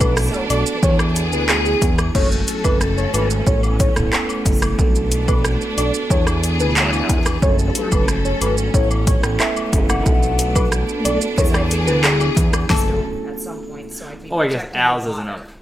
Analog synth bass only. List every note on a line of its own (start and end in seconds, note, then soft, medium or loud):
0.00 0.30 B1 loud
0.50 0.64 B1 medium
0.83 1.34 E2 loud
1.32 1.75 D2 medium
1.82 2.10 E2 loud
2.15 2.43 F#1 loud
2.65 3.07 F#1 loud
3.14 3.42 G#1 medium
3.47 3.89 A1 loud
3.96 4.10 A1 medium
4.46 4.74 F#1 medium
4.79 5.57 B1 loud
5.78 5.92 B1 medium
6.10 6.61 E2 loud
6.60 7.02 D2 loud
7.09 7.38 E2 loud
7.42 7.71 F#1 loud
7.92 8.34 F#1 medium
8.41 8.70 G#1 medium
8.74 9.17 A1 loud
9.24 9.38 A1 medium
9.73 10.01 F#1 medium
10.06 10.85 B1 loud
11.05 11.19 B1 medium
11.38 11.89 E2 loud
11.87 12.30 D2 loud
12.37 12.65 E2 loud
12.70 13.00 F#1 loud